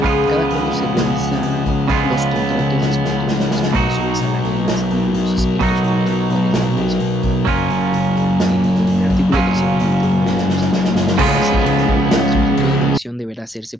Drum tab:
CC |----------------|----------------|----------------|----------------|
HH |o-o-o-o-o-o-o-o-|o-o-o-o---------|o-o-o-o-o-o-o-o-|o-o-o-o-o-o-o-o-|
SD |--------o--o----|--------o-o-oooo|--------o-------|--------o--o----|
BD |o-------------o-|o---------------|o-------------o-|o-------------o-|

CC |----------------|----------------|x---x---x---x---|
HH |o-o-o-o-o-o-o-o-|o-o-o-o---------|----------------|
SD |--------o--o----|--------oooooooo|-----o--o-------|
BD |o-------------o-|o---------------|o--o--o---o-----|